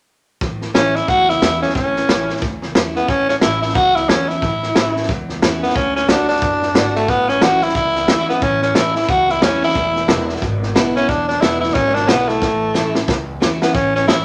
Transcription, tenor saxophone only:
0, 0, Header, 1, 2, 480
1, 0, Start_track
1, 0, Key_signature, 3, "major"
1, 0, Tempo, 333333
1, 590, Time_signature, 4, 2, 24, 8
1, 20511, End_track
2, 0, Start_track
2, 0, Title_t, "Tenor saxophone"
2, 0, Program_c, 0, 66
2, 1075, Note_on_c, 0, 61, 91
2, 1378, Note_on_c, 0, 64, 97
2, 1400, Note_off_c, 0, 61, 0
2, 1564, Note_on_c, 0, 66, 108
2, 1585, Note_off_c, 0, 64, 0
2, 1860, Note_on_c, 0, 64, 110
2, 1882, Note_off_c, 0, 66, 0
2, 2328, Note_off_c, 0, 64, 0
2, 2337, Note_on_c, 0, 61, 82
2, 2508, Note_off_c, 0, 61, 0
2, 2519, Note_on_c, 0, 61, 83
2, 3421, Note_off_c, 0, 61, 0
2, 4264, Note_on_c, 0, 59, 86
2, 4452, Note_on_c, 0, 61, 94
2, 4474, Note_off_c, 0, 59, 0
2, 4731, Note_off_c, 0, 61, 0
2, 4740, Note_on_c, 0, 61, 85
2, 4823, Note_off_c, 0, 61, 0
2, 4930, Note_on_c, 0, 64, 98
2, 5195, Note_off_c, 0, 64, 0
2, 5211, Note_on_c, 0, 64, 93
2, 5396, Note_on_c, 0, 66, 106
2, 5418, Note_off_c, 0, 64, 0
2, 5687, Note_on_c, 0, 64, 97
2, 5709, Note_off_c, 0, 66, 0
2, 5889, Note_on_c, 0, 61, 85
2, 5910, Note_off_c, 0, 64, 0
2, 6171, Note_on_c, 0, 64, 95
2, 6192, Note_off_c, 0, 61, 0
2, 7131, Note_off_c, 0, 64, 0
2, 8104, Note_on_c, 0, 59, 85
2, 8291, Note_on_c, 0, 61, 95
2, 8312, Note_off_c, 0, 59, 0
2, 8576, Note_off_c, 0, 61, 0
2, 8582, Note_on_c, 0, 61, 86
2, 8764, Note_on_c, 0, 62, 100
2, 8786, Note_off_c, 0, 61, 0
2, 9044, Note_off_c, 0, 62, 0
2, 9053, Note_on_c, 0, 62, 98
2, 9954, Note_off_c, 0, 62, 0
2, 10021, Note_on_c, 0, 57, 94
2, 10213, Note_on_c, 0, 59, 101
2, 10235, Note_off_c, 0, 57, 0
2, 10494, Note_on_c, 0, 61, 93
2, 10516, Note_off_c, 0, 59, 0
2, 10697, Note_on_c, 0, 66, 105
2, 10718, Note_off_c, 0, 61, 0
2, 10978, Note_on_c, 0, 64, 95
2, 10999, Note_off_c, 0, 66, 0
2, 11164, Note_off_c, 0, 64, 0
2, 11180, Note_on_c, 0, 64, 101
2, 11887, Note_off_c, 0, 64, 0
2, 11939, Note_on_c, 0, 59, 89
2, 12128, Note_on_c, 0, 61, 101
2, 12149, Note_off_c, 0, 59, 0
2, 12414, Note_off_c, 0, 61, 0
2, 12424, Note_on_c, 0, 61, 85
2, 12610, Note_on_c, 0, 64, 97
2, 12632, Note_off_c, 0, 61, 0
2, 12895, Note_off_c, 0, 64, 0
2, 12903, Note_on_c, 0, 64, 90
2, 13098, Note_on_c, 0, 66, 99
2, 13119, Note_off_c, 0, 64, 0
2, 13400, Note_on_c, 0, 64, 94
2, 13421, Note_off_c, 0, 66, 0
2, 13588, Note_on_c, 0, 61, 85
2, 13610, Note_off_c, 0, 64, 0
2, 13863, Note_off_c, 0, 61, 0
2, 13886, Note_on_c, 0, 64, 91
2, 14769, Note_off_c, 0, 64, 0
2, 15782, Note_on_c, 0, 61, 95
2, 15961, Note_on_c, 0, 62, 100
2, 15983, Note_off_c, 0, 61, 0
2, 16240, Note_off_c, 0, 62, 0
2, 16248, Note_on_c, 0, 62, 96
2, 16428, Note_on_c, 0, 64, 105
2, 16450, Note_off_c, 0, 62, 0
2, 16704, Note_off_c, 0, 64, 0
2, 16713, Note_on_c, 0, 64, 94
2, 16904, Note_on_c, 0, 61, 102
2, 16926, Note_off_c, 0, 64, 0
2, 17193, Note_on_c, 0, 62, 106
2, 17215, Note_off_c, 0, 61, 0
2, 17393, Note_on_c, 0, 59, 92
2, 17415, Note_off_c, 0, 62, 0
2, 17684, Note_on_c, 0, 57, 86
2, 17705, Note_off_c, 0, 59, 0
2, 18641, Note_off_c, 0, 57, 0
2, 19617, Note_on_c, 0, 59, 85
2, 19788, Note_on_c, 0, 61, 98
2, 19809, Note_off_c, 0, 59, 0
2, 20078, Note_off_c, 0, 61, 0
2, 20092, Note_on_c, 0, 61, 84
2, 20261, Note_off_c, 0, 61, 0
2, 20270, Note_on_c, 0, 64, 99
2, 20511, Note_off_c, 0, 64, 0
2, 20511, End_track
0, 0, End_of_file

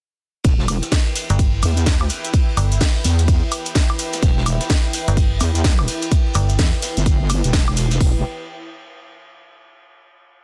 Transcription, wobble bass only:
0, 0, Header, 1, 2, 480
1, 0, Start_track
1, 0, Key_signature, 1, "minor"
1, 0, Tempo, 472441
1, 453, Time_signature, 4, 2, 24, 8
1, 10605, End_track
2, 0, Start_track
2, 0, Title_t, "Wobble bass"
2, 0, Program_c, 0, 39
2, 453, Note_on_c, 0, 28, 100
2, 817, Note_off_c, 0, 28, 0
2, 1654, Note_on_c, 0, 40, 92
2, 2119, Note_off_c, 0, 40, 0
2, 3094, Note_on_c, 0, 40, 102
2, 3458, Note_off_c, 0, 40, 0
2, 4293, Note_on_c, 0, 28, 101
2, 4657, Note_off_c, 0, 28, 0
2, 5494, Note_on_c, 0, 40, 91
2, 5959, Note_off_c, 0, 40, 0
2, 7081, Note_on_c, 0, 31, 101
2, 7538, Note_off_c, 0, 31, 0
2, 7561, Note_on_c, 0, 28, 105
2, 7777, Note_off_c, 0, 28, 0
2, 7801, Note_on_c, 0, 28, 97
2, 8119, Note_off_c, 0, 28, 0
2, 8134, Note_on_c, 0, 28, 107
2, 8357, Note_off_c, 0, 28, 0
2, 10605, End_track
0, 0, End_of_file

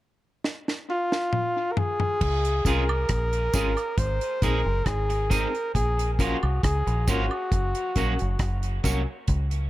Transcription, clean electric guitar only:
0, 0, Header, 1, 3, 480
1, 0, Start_track
1, 0, Key_signature, -5, "major"
1, 0, Tempo, 883652
1, 1202, Time_signature, 4, 2, 24, 8
1, 5265, End_track
2, 0, Start_track
2, 0, Title_t, "Clean electric guitar"
2, 0, Program_c, 0, 27
2, 1447, Note_on_c, 0, 56, 76
2, 1449, Note_on_c, 0, 61, 82
2, 1452, Note_on_c, 0, 65, 81
2, 1455, Note_on_c, 0, 68, 87
2, 1534, Note_off_c, 0, 56, 0
2, 1535, Note_off_c, 0, 61, 0
2, 1537, Note_off_c, 0, 65, 0
2, 1538, Note_off_c, 0, 68, 0
2, 1925, Note_on_c, 0, 56, 66
2, 1927, Note_on_c, 0, 61, 68
2, 1931, Note_on_c, 0, 65, 78
2, 1932, Note_on_c, 0, 68, 76
2, 2013, Note_off_c, 0, 56, 0
2, 2014, Note_off_c, 0, 61, 0
2, 2016, Note_off_c, 0, 65, 0
2, 2017, Note_off_c, 0, 68, 0
2, 2406, Note_on_c, 0, 56, 70
2, 2408, Note_on_c, 0, 60, 69
2, 2410, Note_on_c, 0, 63, 71
2, 2412, Note_on_c, 0, 68, 84
2, 2494, Note_off_c, 0, 56, 0
2, 2495, Note_off_c, 0, 60, 0
2, 2496, Note_off_c, 0, 63, 0
2, 2497, Note_off_c, 0, 68, 0
2, 2879, Note_on_c, 0, 56, 83
2, 2883, Note_on_c, 0, 60, 78
2, 2885, Note_on_c, 0, 63, 82
2, 2885, Note_on_c, 0, 68, 81
2, 2970, Note_off_c, 0, 56, 0
2, 2972, Note_off_c, 0, 60, 0
2, 2973, Note_off_c, 0, 68, 0
2, 2974, Note_off_c, 0, 63, 0
2, 3366, Note_on_c, 0, 53, 88
2, 3368, Note_on_c, 0, 58, 79
2, 3371, Note_on_c, 0, 61, 84
2, 3372, Note_on_c, 0, 65, 88
2, 3454, Note_off_c, 0, 53, 0
2, 3455, Note_off_c, 0, 58, 0
2, 3457, Note_off_c, 0, 61, 0
2, 3457, Note_off_c, 0, 65, 0
2, 3845, Note_on_c, 0, 53, 77
2, 3849, Note_on_c, 0, 58, 86
2, 3851, Note_on_c, 0, 61, 95
2, 3853, Note_on_c, 0, 65, 92
2, 3934, Note_off_c, 0, 53, 0
2, 3936, Note_off_c, 0, 58, 0
2, 3936, Note_off_c, 0, 61, 0
2, 3938, Note_off_c, 0, 65, 0
2, 4326, Note_on_c, 0, 54, 73
2, 4329, Note_on_c, 0, 58, 73
2, 4332, Note_on_c, 0, 61, 81
2, 4333, Note_on_c, 0, 66, 78
2, 4414, Note_off_c, 0, 54, 0
2, 4416, Note_off_c, 0, 58, 0
2, 4417, Note_off_c, 0, 61, 0
2, 4418, Note_off_c, 0, 66, 0
2, 4801, Note_on_c, 0, 54, 74
2, 4804, Note_on_c, 0, 58, 78
2, 4808, Note_on_c, 0, 61, 81
2, 4811, Note_on_c, 0, 66, 76
2, 4892, Note_off_c, 0, 54, 0
2, 4893, Note_off_c, 0, 58, 0
2, 4895, Note_off_c, 0, 61, 0
2, 4897, Note_off_c, 0, 66, 0
2, 5265, End_track
3, 0, Start_track
3, 0, Title_t, "Muted clean electric guitar strokes"
3, 2769, Note_on_c, 9, 29, 53
3, 2823, Note_off_c, 9, 29, 0
3, 5265, End_track
0, 0, End_of_file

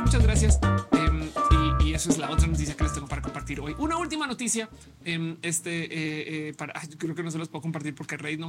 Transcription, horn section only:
0, 0, Header, 1, 2, 480
1, 0, Start_track
1, 0, Tempo, 581790
1, 1244, Time_signature, 4, 2, 24, 8
1, 6844, End_track
2, 0, Start_track
2, 0, Title_t, "Horn section"
2, 0, Program_c, 0, 61
2, 3643, Note_on_c, 0, 55, 71
2, 3646, Note_on_c, 0, 58, 74
2, 3646, Note_on_c, 0, 64, 75
2, 3646, Note_on_c, 0, 70, 80
2, 3720, Note_off_c, 0, 55, 0
2, 3722, Note_off_c, 0, 58, 0
2, 3722, Note_off_c, 0, 64, 0
2, 3722, Note_off_c, 0, 70, 0
2, 3880, Note_on_c, 0, 55, 76
2, 3880, Note_on_c, 0, 58, 73
2, 3880, Note_on_c, 0, 70, 79
2, 3883, Note_on_c, 0, 64, 74
2, 3958, Note_off_c, 0, 55, 0
2, 3958, Note_off_c, 0, 58, 0
2, 3958, Note_off_c, 0, 70, 0
2, 3960, Note_off_c, 0, 64, 0
2, 4244, Note_on_c, 0, 64, 68
2, 4246, Note_on_c, 0, 55, 70
2, 4246, Note_on_c, 0, 58, 72
2, 4246, Note_on_c, 0, 70, 78
2, 4320, Note_off_c, 0, 64, 0
2, 4322, Note_off_c, 0, 55, 0
2, 4322, Note_off_c, 0, 58, 0
2, 4322, Note_off_c, 0, 70, 0
2, 4489, Note_on_c, 0, 58, 98
2, 4489, Note_on_c, 0, 70, 106
2, 4490, Note_on_c, 0, 55, 83
2, 4490, Note_on_c, 0, 64, 88
2, 4793, Note_off_c, 0, 58, 0
2, 4793, Note_off_c, 0, 64, 0
2, 4793, Note_off_c, 0, 70, 0
2, 4794, Note_off_c, 0, 55, 0
2, 6844, End_track
0, 0, End_of_file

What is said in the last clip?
Muchas gracias. Em, y, eso es la otra noticia que les tengo para compartir hoy. Una última noticia. Um, este eh, eh, para creo que no se los puedo compartir porque Rey no